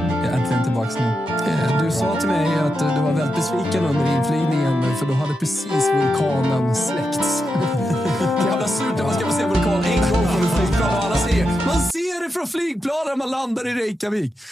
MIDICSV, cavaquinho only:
0, 0, Header, 1, 2, 480
1, 0, Start_track
1, 0, Key_signature, -1, "major"
1, 0, Tempo, 589971
1, 81, Time_signature, 4, 2, 24, 8
1, 9688, End_track
2, 0, Start_track
2, 0, Title_t, "Cavaquinho"
2, 0, Program_c, 0, 24
2, 70, Note_on_c, 0, 62, 71
2, 79, Note_on_c, 0, 69, 68
2, 86, Note_on_c, 0, 74, 81
2, 90, Note_on_c, 0, 77, 80
2, 288, Note_off_c, 0, 62, 0
2, 295, Note_off_c, 0, 69, 0
2, 298, Note_on_c, 0, 62, 56
2, 303, Note_off_c, 0, 74, 0
2, 305, Note_on_c, 0, 69, 55
2, 308, Note_off_c, 0, 77, 0
2, 313, Note_on_c, 0, 74, 55
2, 318, Note_on_c, 0, 77, 54
2, 403, Note_off_c, 0, 62, 0
2, 408, Note_off_c, 0, 69, 0
2, 409, Note_off_c, 0, 74, 0
2, 412, Note_on_c, 0, 62, 75
2, 416, Note_off_c, 0, 77, 0
2, 418, Note_on_c, 0, 69, 76
2, 418, Note_on_c, 0, 74, 76
2, 426, Note_on_c, 0, 77, 85
2, 501, Note_off_c, 0, 62, 0
2, 503, Note_off_c, 0, 69, 0
2, 504, Note_off_c, 0, 74, 0
2, 507, Note_off_c, 0, 77, 0
2, 672, Note_on_c, 0, 77, 46
2, 682, Note_on_c, 0, 74, 43
2, 691, Note_on_c, 0, 69, 33
2, 771, Note_off_c, 0, 69, 0
2, 775, Note_on_c, 0, 62, 69
2, 780, Note_off_c, 0, 74, 0
2, 781, Note_on_c, 0, 69, 84
2, 785, Note_off_c, 0, 77, 0
2, 790, Note_on_c, 0, 74, 84
2, 794, Note_on_c, 0, 77, 76
2, 1021, Note_off_c, 0, 62, 0
2, 1023, Note_off_c, 0, 74, 0
2, 1024, Note_off_c, 0, 69, 0
2, 1024, Note_on_c, 0, 70, 62
2, 1031, Note_off_c, 0, 77, 0
2, 1033, Note_on_c, 0, 74, 78
2, 1039, Note_on_c, 0, 77, 77
2, 1044, Note_on_c, 0, 81, 75
2, 1143, Note_off_c, 0, 81, 0
2, 1146, Note_off_c, 0, 70, 0
2, 1150, Note_off_c, 0, 74, 0
2, 1153, Note_off_c, 0, 77, 0
2, 1153, Note_on_c, 0, 81, 49
2, 1167, Note_on_c, 0, 77, 39
2, 1173, Note_on_c, 0, 74, 42
2, 1259, Note_off_c, 0, 74, 0
2, 1259, Note_on_c, 0, 70, 51
2, 1265, Note_off_c, 0, 77, 0
2, 1269, Note_on_c, 0, 74, 51
2, 1270, Note_off_c, 0, 81, 0
2, 1275, Note_on_c, 0, 77, 45
2, 1279, Note_on_c, 0, 81, 52
2, 1358, Note_off_c, 0, 70, 0
2, 1366, Note_off_c, 0, 74, 0
2, 1368, Note_on_c, 0, 70, 72
2, 1369, Note_off_c, 0, 77, 0
2, 1373, Note_off_c, 0, 81, 0
2, 1375, Note_on_c, 0, 74, 73
2, 1379, Note_on_c, 0, 77, 80
2, 1383, Note_on_c, 0, 81, 71
2, 1460, Note_off_c, 0, 70, 0
2, 1464, Note_off_c, 0, 74, 0
2, 1466, Note_off_c, 0, 77, 0
2, 1468, Note_off_c, 0, 81, 0
2, 1635, Note_on_c, 0, 81, 50
2, 1646, Note_on_c, 0, 77, 40
2, 1654, Note_on_c, 0, 74, 38
2, 1736, Note_off_c, 0, 74, 0
2, 1740, Note_on_c, 0, 70, 67
2, 1741, Note_off_c, 0, 77, 0
2, 1746, Note_on_c, 0, 74, 68
2, 1749, Note_off_c, 0, 81, 0
2, 1751, Note_on_c, 0, 77, 69
2, 1759, Note_on_c, 0, 81, 74
2, 1850, Note_off_c, 0, 81, 0
2, 1857, Note_off_c, 0, 77, 0
2, 1860, Note_on_c, 0, 81, 47
2, 1864, Note_off_c, 0, 70, 0
2, 1867, Note_off_c, 0, 74, 0
2, 1867, Note_on_c, 0, 77, 40
2, 1877, Note_on_c, 0, 74, 35
2, 1985, Note_off_c, 0, 81, 0
2, 1988, Note_off_c, 0, 77, 0
2, 1993, Note_off_c, 0, 74, 0
2, 1993, Note_on_c, 0, 64, 77
2, 2000, Note_on_c, 0, 69, 63
2, 2004, Note_on_c, 0, 72, 76
2, 2010, Note_on_c, 0, 77, 87
2, 2213, Note_off_c, 0, 64, 0
2, 2222, Note_off_c, 0, 69, 0
2, 2223, Note_on_c, 0, 64, 45
2, 2227, Note_off_c, 0, 72, 0
2, 2232, Note_on_c, 0, 69, 53
2, 2234, Note_off_c, 0, 77, 0
2, 2237, Note_on_c, 0, 72, 55
2, 2244, Note_on_c, 0, 77, 63
2, 2328, Note_off_c, 0, 64, 0
2, 2335, Note_off_c, 0, 69, 0
2, 2338, Note_on_c, 0, 64, 61
2, 2340, Note_off_c, 0, 72, 0
2, 2343, Note_off_c, 0, 77, 0
2, 2345, Note_on_c, 0, 69, 65
2, 2350, Note_on_c, 0, 72, 73
2, 2353, Note_on_c, 0, 77, 86
2, 2426, Note_off_c, 0, 64, 0
2, 2430, Note_off_c, 0, 69, 0
2, 2432, Note_off_c, 0, 72, 0
2, 2434, Note_off_c, 0, 77, 0
2, 2602, Note_on_c, 0, 77, 42
2, 2614, Note_on_c, 0, 72, 40
2, 2622, Note_on_c, 0, 69, 37
2, 2708, Note_off_c, 0, 69, 0
2, 2708, Note_on_c, 0, 64, 72
2, 2715, Note_off_c, 0, 72, 0
2, 2716, Note_off_c, 0, 77, 0
2, 2718, Note_on_c, 0, 69, 71
2, 2725, Note_on_c, 0, 72, 69
2, 2729, Note_on_c, 0, 77, 89
2, 2950, Note_off_c, 0, 64, 0
2, 2955, Note_off_c, 0, 69, 0
2, 2958, Note_off_c, 0, 72, 0
2, 2960, Note_off_c, 0, 77, 0
2, 2960, Note_on_c, 0, 65, 70
2, 2966, Note_on_c, 0, 67, 76
2, 2970, Note_on_c, 0, 72, 77
2, 2979, Note_on_c, 0, 74, 83
2, 3071, Note_off_c, 0, 74, 0
2, 3075, Note_off_c, 0, 65, 0
2, 3078, Note_off_c, 0, 67, 0
2, 3081, Note_off_c, 0, 72, 0
2, 3081, Note_on_c, 0, 74, 49
2, 3091, Note_on_c, 0, 72, 45
2, 3098, Note_on_c, 0, 67, 38
2, 3181, Note_off_c, 0, 67, 0
2, 3182, Note_on_c, 0, 65, 57
2, 3188, Note_off_c, 0, 72, 0
2, 3190, Note_on_c, 0, 67, 51
2, 3196, Note_off_c, 0, 74, 0
2, 3198, Note_on_c, 0, 72, 60
2, 3205, Note_on_c, 0, 74, 55
2, 3288, Note_off_c, 0, 65, 0
2, 3293, Note_off_c, 0, 67, 0
2, 3297, Note_off_c, 0, 72, 0
2, 3297, Note_off_c, 0, 74, 0
2, 3298, Note_on_c, 0, 65, 84
2, 3303, Note_on_c, 0, 67, 81
2, 3307, Note_on_c, 0, 72, 80
2, 3307, Note_on_c, 0, 74, 78
2, 3387, Note_off_c, 0, 65, 0
2, 3390, Note_off_c, 0, 67, 0
2, 3391, Note_off_c, 0, 72, 0
2, 3391, Note_off_c, 0, 74, 0
2, 3566, Note_on_c, 0, 74, 56
2, 3576, Note_on_c, 0, 72, 43
2, 3588, Note_on_c, 0, 67, 36
2, 3672, Note_off_c, 0, 67, 0
2, 3673, Note_on_c, 0, 65, 66
2, 3679, Note_off_c, 0, 72, 0
2, 3679, Note_off_c, 0, 74, 0
2, 3681, Note_on_c, 0, 67, 73
2, 3689, Note_on_c, 0, 72, 70
2, 3694, Note_on_c, 0, 74, 75
2, 3770, Note_off_c, 0, 74, 0
2, 3780, Note_on_c, 0, 74, 54
2, 3782, Note_off_c, 0, 72, 0
2, 3791, Note_off_c, 0, 67, 0
2, 3791, Note_on_c, 0, 72, 43
2, 3792, Note_off_c, 0, 65, 0
2, 3801, Note_on_c, 0, 67, 44
2, 3906, Note_off_c, 0, 74, 0
2, 3911, Note_off_c, 0, 72, 0
2, 3916, Note_off_c, 0, 67, 0
2, 3917, Note_on_c, 0, 64, 73
2, 3925, Note_on_c, 0, 67, 72
2, 3934, Note_on_c, 0, 72, 80
2, 3939, Note_on_c, 0, 74, 83
2, 4139, Note_off_c, 0, 64, 0
2, 4148, Note_off_c, 0, 67, 0
2, 4148, Note_on_c, 0, 64, 52
2, 4151, Note_off_c, 0, 72, 0
2, 4157, Note_off_c, 0, 74, 0
2, 4158, Note_on_c, 0, 67, 57
2, 4161, Note_on_c, 0, 72, 53
2, 4167, Note_on_c, 0, 74, 56
2, 4255, Note_off_c, 0, 64, 0
2, 4258, Note_off_c, 0, 67, 0
2, 4265, Note_on_c, 0, 64, 70
2, 4266, Note_off_c, 0, 72, 0
2, 4267, Note_off_c, 0, 74, 0
2, 4268, Note_on_c, 0, 67, 74
2, 4275, Note_on_c, 0, 72, 82
2, 4277, Note_on_c, 0, 74, 83
2, 4350, Note_off_c, 0, 64, 0
2, 4352, Note_off_c, 0, 67, 0
2, 4356, Note_off_c, 0, 72, 0
2, 4356, Note_off_c, 0, 74, 0
2, 4520, Note_on_c, 0, 74, 46
2, 4534, Note_on_c, 0, 72, 43
2, 4542, Note_on_c, 0, 67, 35
2, 4629, Note_on_c, 0, 64, 83
2, 4630, Note_off_c, 0, 67, 0
2, 4636, Note_off_c, 0, 74, 0
2, 4638, Note_off_c, 0, 72, 0
2, 4639, Note_on_c, 0, 67, 77
2, 4648, Note_on_c, 0, 72, 80
2, 4648, Note_on_c, 0, 74, 89
2, 4870, Note_off_c, 0, 64, 0
2, 4875, Note_off_c, 0, 67, 0
2, 4879, Note_off_c, 0, 72, 0
2, 4880, Note_off_c, 0, 74, 0
2, 4882, Note_on_c, 0, 65, 76
2, 4888, Note_on_c, 0, 70, 73
2, 4895, Note_on_c, 0, 74, 85
2, 4899, Note_on_c, 0, 79, 74
2, 4996, Note_off_c, 0, 65, 0
2, 4999, Note_off_c, 0, 79, 0
2, 5000, Note_off_c, 0, 70, 0
2, 5003, Note_off_c, 0, 74, 0
2, 5009, Note_on_c, 0, 79, 52
2, 5020, Note_on_c, 0, 74, 49
2, 5030, Note_on_c, 0, 70, 46
2, 5112, Note_off_c, 0, 70, 0
2, 5116, Note_on_c, 0, 65, 47
2, 5120, Note_off_c, 0, 79, 0
2, 5121, Note_off_c, 0, 74, 0
2, 5122, Note_on_c, 0, 70, 54
2, 5131, Note_on_c, 0, 74, 53
2, 5136, Note_on_c, 0, 79, 48
2, 5224, Note_off_c, 0, 65, 0
2, 5227, Note_off_c, 0, 70, 0
2, 5230, Note_off_c, 0, 74, 0
2, 5234, Note_on_c, 0, 65, 79
2, 5237, Note_off_c, 0, 79, 0
2, 5237, Note_on_c, 0, 70, 86
2, 5240, Note_on_c, 0, 74, 86
2, 5247, Note_on_c, 0, 79, 80
2, 5315, Note_off_c, 0, 65, 0
2, 5316, Note_off_c, 0, 70, 0
2, 5318, Note_off_c, 0, 74, 0
2, 5321, Note_off_c, 0, 79, 0
2, 5496, Note_on_c, 0, 79, 48
2, 5509, Note_on_c, 0, 74, 45
2, 5515, Note_on_c, 0, 70, 39
2, 5591, Note_off_c, 0, 70, 0
2, 5594, Note_on_c, 0, 65, 62
2, 5597, Note_off_c, 0, 74, 0
2, 5601, Note_on_c, 0, 70, 69
2, 5603, Note_off_c, 0, 79, 0
2, 5607, Note_on_c, 0, 74, 66
2, 5616, Note_on_c, 0, 79, 77
2, 5704, Note_off_c, 0, 79, 0
2, 5712, Note_off_c, 0, 65, 0
2, 5714, Note_on_c, 0, 79, 46
2, 5715, Note_off_c, 0, 74, 0
2, 5716, Note_off_c, 0, 70, 0
2, 5725, Note_on_c, 0, 74, 46
2, 5736, Note_on_c, 0, 70, 38
2, 5832, Note_off_c, 0, 79, 0
2, 5838, Note_off_c, 0, 74, 0
2, 5843, Note_off_c, 0, 70, 0
2, 5845, Note_on_c, 0, 64, 79
2, 5854, Note_on_c, 0, 70, 76
2, 5861, Note_on_c, 0, 72, 73
2, 5865, Note_on_c, 0, 76, 74
2, 6068, Note_off_c, 0, 64, 0
2, 6075, Note_off_c, 0, 70, 0
2, 6078, Note_on_c, 0, 64, 52
2, 6080, Note_off_c, 0, 72, 0
2, 6085, Note_on_c, 0, 70, 50
2, 6087, Note_off_c, 0, 76, 0
2, 6090, Note_on_c, 0, 72, 51
2, 6098, Note_on_c, 0, 76, 56
2, 6182, Note_off_c, 0, 64, 0
2, 6190, Note_off_c, 0, 70, 0
2, 6192, Note_off_c, 0, 72, 0
2, 6192, Note_on_c, 0, 64, 74
2, 6198, Note_off_c, 0, 76, 0
2, 6200, Note_on_c, 0, 70, 71
2, 6202, Note_on_c, 0, 72, 83
2, 6208, Note_on_c, 0, 76, 80
2, 6273, Note_off_c, 0, 64, 0
2, 6277, Note_off_c, 0, 70, 0
2, 6278, Note_off_c, 0, 72, 0
2, 6281, Note_off_c, 0, 76, 0
2, 6451, Note_on_c, 0, 76, 48
2, 6463, Note_on_c, 0, 72, 42
2, 6470, Note_on_c, 0, 70, 38
2, 6556, Note_off_c, 0, 70, 0
2, 6557, Note_on_c, 0, 64, 69
2, 6560, Note_off_c, 0, 76, 0
2, 6561, Note_off_c, 0, 72, 0
2, 6566, Note_on_c, 0, 70, 81
2, 6571, Note_on_c, 0, 72, 73
2, 6575, Note_on_c, 0, 76, 84
2, 6793, Note_off_c, 0, 64, 0
2, 6797, Note_off_c, 0, 70, 0
2, 6800, Note_off_c, 0, 72, 0
2, 6802, Note_off_c, 0, 76, 0
2, 6804, Note_on_c, 0, 64, 77
2, 6813, Note_on_c, 0, 70, 78
2, 6819, Note_on_c, 0, 72, 78
2, 6826, Note_on_c, 0, 76, 75
2, 6917, Note_off_c, 0, 64, 0
2, 6921, Note_off_c, 0, 70, 0
2, 6924, Note_off_c, 0, 72, 0
2, 6925, Note_off_c, 0, 76, 0
2, 6935, Note_on_c, 0, 76, 55
2, 6943, Note_on_c, 0, 72, 45
2, 6950, Note_on_c, 0, 70, 45
2, 7037, Note_off_c, 0, 70, 0
2, 7037, Note_on_c, 0, 64, 49
2, 7041, Note_off_c, 0, 72, 0
2, 7042, Note_off_c, 0, 76, 0
2, 7046, Note_on_c, 0, 70, 43
2, 7051, Note_on_c, 0, 72, 52
2, 7058, Note_on_c, 0, 76, 44
2, 7141, Note_off_c, 0, 64, 0
2, 7146, Note_off_c, 0, 70, 0
2, 7150, Note_off_c, 0, 72, 0
2, 7151, Note_off_c, 0, 76, 0
2, 7151, Note_on_c, 0, 64, 73
2, 7156, Note_on_c, 0, 70, 67
2, 7160, Note_on_c, 0, 72, 71
2, 7161, Note_on_c, 0, 76, 87
2, 7232, Note_off_c, 0, 64, 0
2, 7234, Note_off_c, 0, 70, 0
2, 7236, Note_off_c, 0, 72, 0
2, 7237, Note_off_c, 0, 76, 0
2, 7406, Note_on_c, 0, 76, 53
2, 7418, Note_on_c, 0, 72, 44
2, 7429, Note_on_c, 0, 70, 41
2, 7507, Note_off_c, 0, 70, 0
2, 7508, Note_on_c, 0, 64, 63
2, 7514, Note_off_c, 0, 72, 0
2, 7517, Note_off_c, 0, 76, 0
2, 7517, Note_on_c, 0, 70, 66
2, 7524, Note_on_c, 0, 72, 69
2, 7526, Note_on_c, 0, 76, 75
2, 7614, Note_off_c, 0, 76, 0
2, 7623, Note_off_c, 0, 72, 0
2, 7624, Note_on_c, 0, 76, 44
2, 7628, Note_off_c, 0, 64, 0
2, 7632, Note_off_c, 0, 70, 0
2, 7633, Note_on_c, 0, 72, 43
2, 7642, Note_on_c, 0, 70, 44
2, 7746, Note_off_c, 0, 76, 0
2, 7750, Note_off_c, 0, 72, 0
2, 7755, Note_off_c, 0, 70, 0
2, 7761, Note_on_c, 0, 65, 85
2, 7768, Note_on_c, 0, 69, 81
2, 7773, Note_on_c, 0, 72, 77
2, 7781, Note_on_c, 0, 76, 82
2, 7981, Note_off_c, 0, 65, 0
2, 7990, Note_off_c, 0, 69, 0
2, 7990, Note_on_c, 0, 65, 49
2, 7997, Note_off_c, 0, 72, 0
2, 8000, Note_on_c, 0, 69, 59
2, 8004, Note_off_c, 0, 76, 0
2, 8006, Note_on_c, 0, 72, 51
2, 8013, Note_on_c, 0, 76, 53
2, 8097, Note_off_c, 0, 65, 0
2, 8100, Note_off_c, 0, 69, 0
2, 8104, Note_off_c, 0, 72, 0
2, 8106, Note_on_c, 0, 65, 82
2, 8107, Note_off_c, 0, 76, 0
2, 8110, Note_on_c, 0, 69, 76
2, 8114, Note_on_c, 0, 72, 81
2, 8117, Note_on_c, 0, 76, 75
2, 8189, Note_off_c, 0, 65, 0
2, 8191, Note_off_c, 0, 69, 0
2, 8193, Note_off_c, 0, 72, 0
2, 8194, Note_off_c, 0, 76, 0
2, 8370, Note_on_c, 0, 76, 42
2, 8381, Note_on_c, 0, 72, 43
2, 8386, Note_on_c, 0, 69, 40
2, 8465, Note_off_c, 0, 69, 0
2, 8467, Note_on_c, 0, 65, 78
2, 8469, Note_off_c, 0, 72, 0
2, 8475, Note_on_c, 0, 69, 70
2, 8476, Note_off_c, 0, 76, 0
2, 8479, Note_on_c, 0, 72, 73
2, 8486, Note_on_c, 0, 76, 77
2, 8707, Note_off_c, 0, 65, 0
2, 8711, Note_off_c, 0, 69, 0
2, 8713, Note_off_c, 0, 72, 0
2, 8716, Note_off_c, 0, 76, 0
2, 8720, Note_on_c, 0, 70, 63
2, 8730, Note_on_c, 0, 74, 68
2, 8738, Note_on_c, 0, 77, 84
2, 8741, Note_on_c, 0, 81, 80
2, 8833, Note_off_c, 0, 70, 0
2, 8837, Note_off_c, 0, 81, 0
2, 8838, Note_off_c, 0, 74, 0
2, 8842, Note_off_c, 0, 77, 0
2, 8847, Note_on_c, 0, 81, 50
2, 8861, Note_on_c, 0, 77, 43
2, 8868, Note_on_c, 0, 74, 39
2, 8947, Note_off_c, 0, 74, 0
2, 8951, Note_on_c, 0, 70, 46
2, 8955, Note_off_c, 0, 77, 0
2, 8957, Note_off_c, 0, 81, 0
2, 8957, Note_on_c, 0, 74, 45
2, 8965, Note_on_c, 0, 77, 55
2, 8971, Note_on_c, 0, 81, 55
2, 9052, Note_off_c, 0, 70, 0
2, 9056, Note_off_c, 0, 74, 0
2, 9061, Note_off_c, 0, 77, 0
2, 9062, Note_on_c, 0, 70, 75
2, 9063, Note_off_c, 0, 81, 0
2, 9066, Note_on_c, 0, 74, 82
2, 9071, Note_on_c, 0, 77, 83
2, 9072, Note_on_c, 0, 81, 82
2, 9146, Note_off_c, 0, 70, 0
2, 9148, Note_off_c, 0, 74, 0
2, 9151, Note_off_c, 0, 77, 0
2, 9152, Note_off_c, 0, 81, 0
2, 9319, Note_on_c, 0, 81, 47
2, 9328, Note_on_c, 0, 77, 48
2, 9339, Note_on_c, 0, 74, 39
2, 9423, Note_off_c, 0, 74, 0
2, 9427, Note_on_c, 0, 70, 67
2, 9429, Note_off_c, 0, 77, 0
2, 9432, Note_off_c, 0, 81, 0
2, 9432, Note_on_c, 0, 74, 68
2, 9439, Note_on_c, 0, 77, 70
2, 9446, Note_on_c, 0, 81, 71
2, 9526, Note_off_c, 0, 81, 0
2, 9535, Note_off_c, 0, 77, 0
2, 9535, Note_on_c, 0, 81, 49
2, 9545, Note_on_c, 0, 77, 46
2, 9546, Note_off_c, 0, 70, 0
2, 9547, Note_off_c, 0, 74, 0
2, 9557, Note_on_c, 0, 74, 41
2, 9660, Note_off_c, 0, 81, 0
2, 9665, Note_off_c, 0, 77, 0
2, 9671, Note_off_c, 0, 74, 0
2, 9688, End_track
0, 0, End_of_file